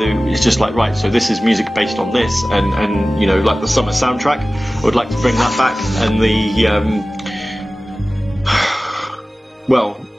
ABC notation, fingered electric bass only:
X:1
M:4/4
L:1/16
Q:"Swing 16ths" 1/4=83
K:G
V:1 name="Fingered electric bass" clef=bass
C,,2 C,, z G,,,2 z6 E,,,2 C,, z | D,,2 D,, z A,,,2 z2 G,,,2 F,,, z A,,,2 z2 | G,,,2 G,,, z D,,2 z6 G,,,2 G,,, z |]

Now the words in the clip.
it's just like right, so this is music based on this, and and you know, like the summer soundtrack. I would like to bring that back, and the um, well,